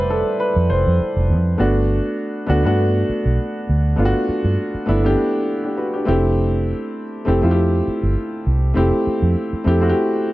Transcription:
Already playing: F1 G3 A3 E4 B4 C5 D5 E5 F#5 G5 A5
0.10 A4
0.40 B4
0.56 F2
0.70 F1 C5
0.87 F2
1.01 muted fingered electric bass stroke
1.16 F1
1.30 F2
1.58 G1 A3 B3 D4 F#4
2.46 D2 A3 B3 D4 F#4
2.63 G2 A3 B3 D4 F#4
3.09 muted fingered electric bass stroke
3.26 B1
3.69 D2
3.96 G1 A3 B3 D4 F4
4.05 F#4
4.29 muted fingered electric bass stroke
4.44 G2
4.74 muted fingered electric bass stroke
4.86 G1 A3 B3 D4 E4
5.03 A3 B3 D4 G4
5.64 D4 G4
5.77 F#4 B4
5.94 D4 G4
6.05 F1 A3 C4 E4 G4
7.25 F1 A3 C4 E4 G4
7.41 F2 A3 C4 E4 F4
7.51 G4
7.88 muted fingered electric bass stroke
8.03 G1
8.47 C2
8.74 F1 A3 C4 E4 G4
9.07 muted fingered electric bass stroke
9.22 F2
9.53 muted fingered electric bass stroke
9.64 F2 A3 C4 E4 G4
9.80 A3 C4 E4 F#4
9.89 G4

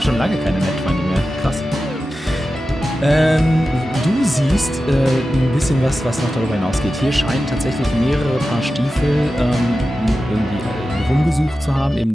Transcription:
Already playing: D3 A3 D4 F#4 A4 D5
0.04 D2 D3 A3 D4 D5, kick, crash
0.08 F#4
0.32 D2 D3 A3, tambourine
0.37 D4 F#4
0.47 D4 F#4, kick
0.51 A3
0.60 D2 D3 A3, snare, tambourine, crash
0.64 D4 F#4
0.87 D2 D3 A3 C#5, kick, tambourine
0.91 D4 F#4
1.03 A3 D4 F#4
1.16 D2 D3 A3 D4 D5, kick, tambourine, crash
1.30 A3 D4 F#4
1.44 D2 D3 A3 D4 F#4, kick
1.59 A3 D4 F#4
1.71 D2 D3 A3 D4 F#4, snare, tambourine, crash
1.87 A3 D4 F#4
2.00 D#2, tambourine
2.13 A3 D4 F#4
2.26 E1 E2 B2 E3 G#3 B3 E4 G#4 B4 D5 E5, kick, crash
2.31 E3
2.55 E1 E3 G#3 B3 E4 E5, tambourine
2.69 G#3 B3 E4, kick
2.82 B1 E3 G#3 B3 E4 G#5, snare, tambourine, crash
3.10 E1 E3 G#3 B3 E4 F#5, kick, tambourine
3.27 G#3 B3 E4
3.37 E1, kick, tambourine, crash
3.53 G#3 B3 E4
3.66 E1 B2 E3 G#3 B3 E4, kick
3.70 E2
3.80 G#3 B3 E4
3.94 E1 E2 B2 E3 G#3 B3 E4 E5, snare, tambourine, crash
3.98 E3
4.09 G#3 B3 E4
4.23 tambourine
4.36 G#3 B3 E4, snare
4.41 D5
4.49 E1 E2 B2 E3 G#3 B3 E4 G#4 B4 E5, kick, crash
4.55 E3
4.78 E1 E3 G#3 B3 E4, tambourine
4.91 G#3 B3 E4, kick
5.05 E1 E3 G#3 B3 E4, snare, tambourine, crash
5.34 E1 E3 G#3 B3 E4, kick, tambourine
5.48 G#3 B3 E4
5.62 E1, kick, tambourine, crash
5.74 G#3 B3 E4
5.87 E1 E3 G#3 B3 E4, kick
5.92 E2 B2
6.02 G#3 B3 E4
6.15 E2 E3 G#3 B3 E4, snare, tambourine, crash
6.19 B2 E3
6.30 G#3 B3 E4
6.44 D2 D3 F#3 A3 D4 F#4 A4 D5, tambourine
6.48 D4
6.58 A3 D4 F#4
6.72 D2 D3 F#3 A3 D4 F#4 D5, kick, crash
7.00 D2 F#3 A3 D4 F#4 E5, tambourine
7.15 A3 D4 F#4, kick
7.27 A1 D3 F#3 A3 D4 F#4, snare, tambourine, crash
7.56 D2 F#3 A3 D4 F#4, kick
7.69 A3 D4 F#4
7.83 D2 D3 A3 D5, kick, tambourine, crash
7.88 D4
7.97 A3 D4 F#4
8.09 D2 F#3 A3 D4 F#4, kick
8.13 D3 A3 D4
8.23 A3 D4 F#4
8.36 C#2 D3 F#3 A3 D4 F#4 D5, tambourine
8.40 snare, crash
8.53 A3 D4 F#4
8.68 tambourine
8.80 A3 D4 F#4, snare
8.92 B1 B2 E3 F4 E5
8.96 F#3 B3 E4 F#4 G4 C5 F5, kick, crash
9.14 E4 F#4 B4 E5
9.23 B1 E3 B3 E4 F#4, tambourine
9.37 B3 E4 F#4, kick
9.51 B1 B2 E3 B3 E4 F#4, snare, tambourine, crash
9.79 B1 E3 B3 E4 F#4, kick, tambourine
9.94 B3 E4 F#4
10.07 B1, kick, snare, tambourine
10.20 B3 E4 F#4
10.34 B1 B2 E3 F#3 B3 E4 F#4, high tom, tambourine
10.49 B3 E4 F#4, high tom
10.62 B1 B2 E3 F#3 B3 E4 F#4, mid tom, tambourine
10.77 B3 E4 F#4
10.90 C#2 F#5, floor tom, tambourine
11.05 B3 E4 F#4, floor tom
11.17 D2 D3 A3 D4 F#4 A4 F#5
11.46 D2 D3 A3 D4 E5
11.75 D2 D5

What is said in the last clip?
schon lange keine Net 20 mehr. Krass. Ähm, du siehst äh, ein bisschen was, was noch darüber hinausgeht. Hier scheinen tatsächlich mehrere Paar Stiefel ähm, irgendwie äh, rumgesucht zu haben, eben